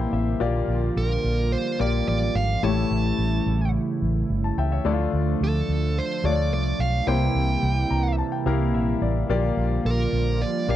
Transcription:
0.00 0.39 C3 medium
0.00 0.43 C3 medium
0.00 0.39 E3 medium
0.00 0.39 G3 medium
0.00 0.40 A#3 medium
0.00 2.59 A#3 medium
0.00 0.39 E4 medium
0.00 0.43 E4 medium
0.00 0.41 G4 medium
0.00 0.43 C5 medium
0.00 0.11 G5 medium
0.00 0.42 A5 medium
0.13 0.33 A1 medium
0.13 0.39 E5 medium
0.40 0.61 A#1 loud
0.40 1.20 A#2 medium
0.40 2.61 D3 medium
0.40 2.61 F3 medium
0.40 4.81 G3 medium
0.40 1.13 A#3 medium
0.40 1.13 F4 medium
0.40 2.61 F4 medium
0.40 1.13 G4 medium
0.40 1.13 D5 medium
0.68 0.88 A#1 medium
0.96 1.16 A#1 loud
0.96 1.54 A#4 medium
1.24 1.54 A#1 loud
1.52 1.80 C5 medium
1.79 2.00 A#1 medium
1.79 2.34 A#3 medium
1.79 2.34 F4 medium
1.79 2.34 G4 medium
1.79 2.34 D5 medium
1.79 2.07 D5 medium
2.08 2.28 A1 medium
2.08 2.37 D5 medium
2.35 2.55 G#1 loud
2.35 2.64 F5 medium
2.63 2.83 A1 medium
2.63 3.43 A2 medium
2.63 4.83 C#3 medium
2.63 4.83 E3 medium
2.63 3.35 A3 medium
2.63 7.04 A3 medium
2.63 4.83 E4 medium
2.63 3.35 E4 medium
2.63 3.36 G4 medium
2.63 3.36 C#5 medium
2.63 3.70 A5 loud
2.91 3.11 A1 medium
3.18 3.39 A1 medium
3.46 3.76 A1 medium
4.02 4.22 A1 loud
4.30 4.50 G1 medium
4.44 4.57 A5 medium
4.58 4.78 C#2 medium
4.58 4.70 E5 medium
4.58 4.71 G5 medium
4.72 4.98 C#5 medium
4.72 4.98 E5 medium
4.85 5.05 D2 loud
4.85 5.65 D3 medium
4.85 7.05 F3 medium
4.85 5.57 A3 medium
4.85 5.57 D4 medium
4.85 7.05 D4 medium
4.85 4.92 E4 medium
4.85 5.58 D5 medium
4.92 5.61 F4 medium
5.13 5.33 D2 medium
5.41 5.61 D2 medium
5.41 5.99 A4 medium
5.68 5.99 D2 medium
5.98 6.26 C5 medium
6.24 6.52 D2 loud
6.24 6.78 A3 medium
6.24 6.78 D4 medium
6.24 6.79 F4 medium
6.24 6.31 C#5 medium
6.24 6.52 D5 medium
6.32 6.82 D5 medium
6.52 6.72 C2 medium
6.52 6.81 D5 medium
6.79 6.99 B1 medium
6.79 7.08 F5 medium
7.07 7.27 C2 medium
7.07 9.28 C3 medium
7.07 7.87 C3 medium
7.07 9.27 E3 medium
7.07 10.75 G3 medium
7.07 7.79 A#3 medium
7.07 10.75 A#3 medium
7.07 7.80 E4 medium
7.07 9.27 E4 medium
7.07 7.80 G4 medium
7.07 7.80 C5 medium
7.07 8.15 G5 loud
7.35 7.55 C2 medium
7.63 7.83 C2 loud
7.91 8.21 C2 medium
7.91 8.17 A#5 medium
8.18 8.31 A5 medium
8.32 8.45 G5 medium
8.46 8.74 C2 loud
8.46 9.00 A#3 medium
8.46 9.01 E4 medium
8.46 9.01 G4 medium
8.46 9.01 A#4 medium
8.46 8.72 F5 medium
8.74 8.94 A#1 medium
8.74 9.00 E5 medium
9.01 9.22 A1 loud
9.01 9.28 D5 medium
9.29 9.49 A#1 loud
9.29 10.09 A#2 medium
9.29 10.75 D3 medium
9.29 10.75 F3 medium
9.29 10.02 A#3 medium
9.29 10.02 F4 medium
9.29 10.75 F4 medium
9.29 10.02 G4 medium
9.29 10.02 D5 loud
9.57 9.77 A#1 medium
9.85 10.05 A#1 loud
9.85 10.43 A#4 medium
10.12 10.43 A#1 medium
10.42 10.70 D5 loud
10.68 10.75 A#1 loud
10.68 10.75 A#3 medium
10.68 10.75 F4 medium
10.68 10.75 G4 medium
10.68 10.75 D5 medium
10.68 10.75 F5 loud

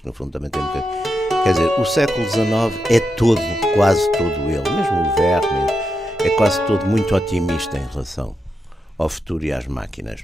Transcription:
0.53 1.03 F#4 medium
1.05 1.30 A4 medium
1.31 1.56 F#4 medium
1.56 2.06 C#5 medium
2.08 2.33 B4 medium
2.33 2.83 E4 medium
2.85 3.35 B4 medium
3.36 3.62 E4 medium
3.62 4.12 G#4 medium
4.13 4.64 E5 medium
4.65 5.15 G4 medium
5.17 5.42 A4 medium
5.43 5.68 G4 medium
5.68 6.18 E5 medium
6.19 6.45 A4 medium
6.46 6.96 C#4 medium
6.97 7.47 A4 medium
7.49 7.74 C#4 medium
7.74 8.24 F#4 medium
8.26 8.51 C#5 medium

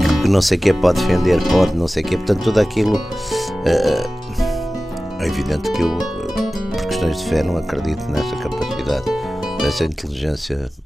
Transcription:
0.00 0.07 F#3 medium
0.00 0.03 F#4 medium
0.04 0.24 B2 medium
0.04 0.08 B3 medium
0.04 0.07 D4 medium
0.04 0.07 F#4 medium
0.08 0.24 F#3 medium
0.08 0.25 B3 medium
0.08 0.25 D4 loud
0.08 0.25 F#4 loud
0.25 muted nylon-string guitar stroke medium
0.62 0.95 F#3 medium
0.62 0.95 B3 medium
0.62 0.96 D4 medium
0.62 0.96 F#4 medium
0.95 1.31 B2 medium
0.95 1.31 F#3 medium
0.95 1.31 B3 medium
0.95 1.32 D4 medium
0.95 1.31 F#4 medium
1.32 1.39 B3 medium
1.32 1.39 D4 medium
1.32 1.39 F#4 medium
1.40 1.43 F#3 medium
1.40 1.43 B3 medium
1.40 1.44 D4 medium
1.40 1.44 F#4 medium
1.44 1.48 F#3 medium
1.44 1.48 B3 medium
1.44 1.48 D4 medium
1.44 1.48 F#4 medium
1.49 1.66 B2 medium
1.49 1.67 F#3 medium
1.49 1.67 B3 medium
1.49 1.67 D4 loud
1.49 1.67 F#4 medium
1.68 muted nylon-string guitar stroke medium
2.03 2.39 F#3 medium
2.03 2.39 B3 medium
2.03 2.39 D4 medium
2.03 2.39 F#4 medium
2.39 3.47 B2 medium
2.39 2.85 F#4 medium
2.60 2.76 G4 medium
2.76 3.21 A4 medium
2.86 2.94 B4 medium
2.93 4.07 B3 medium
2.93 3.11 C#5 medium
3.12 3.65 B4 medium
3.31 3.66 A4 medium
3.47 3.83 F#2 medium
3.67 3.84 G4 medium
3.84 4.92 B2 medium
3.84 4.39 F#4 medium
4.04 4.22 A4 medium
4.22 4.33 G4 medium
4.38 4.73 B3 medium
4.38 5.28 E4 medium
4.74 5.26 B3 soft
4.91 5.27 F#2 medium
5.10 5.26 B4 soft
5.27 6.52 G3 medium
5.27 5.73 F#4 medium
5.48 5.64 G4 medium
5.64 6.09 A4 medium
5.74 5.81 B4 medium
5.81 6.35 B3 medium
5.81 5.99 B4 medium
6.00 6.27 C#5 loud
6.29 6.37 B4 medium
6.35 6.53 A3 medium
6.35 6.55 C#5 medium
6.53 6.71 G3 medium
6.53 6.72 B4 medium
6.71 7.78 F#2 medium
6.71 7.26 A#4 medium
6.91 8.16 F#4 medium
7.26 8.13 A#3 medium
7.79 7.97 G2 medium
7.97 8.15 A#2 medium
8.15 9.23 B2 medium
8.15 8.61 F#4 loud
8.34 8.51 G4 medium
8.52 8.96 A4 medium
8.61 8.70 B4 medium
8.69 9.81 B3 medium
8.69 8.89 C#5 medium
8.89 9.42 B4 loud
9.06 9.77 A4 loud
9.23 9.59 F#2 medium
9.43 9.59 B4 medium
9.58 9.88 B2 medium
9.58 9.78 D5 loud
9.78 9.88 C#5 medium

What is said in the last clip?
que, hum. que não sei o que pode defender, pode, não sei o que, portanto, tudo aquilo. Uh, é evidente que eu, por questões de fé, não acredito nessa capacidade dessa inteligência